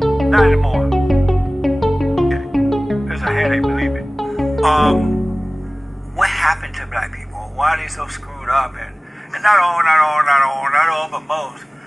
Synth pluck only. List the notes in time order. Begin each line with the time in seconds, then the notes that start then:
0.02 A4
0.20 C#4
0.38 A4
0.74 C#4
0.92 F#4
1.10 C#4
1.29 F#4
1.64 C#4
1.82 A4
2.00 C#4
2.17 F4
2.54 C#4
2.72 G#4
2.90 G#3
3.27 G#4
3.45 C#4
3.63 G#4
3.81 C#4
4.19 G#4
4.39 C#4
4.58 A4
4.77 F#3 A3
4.85 C#4
4.89 F#4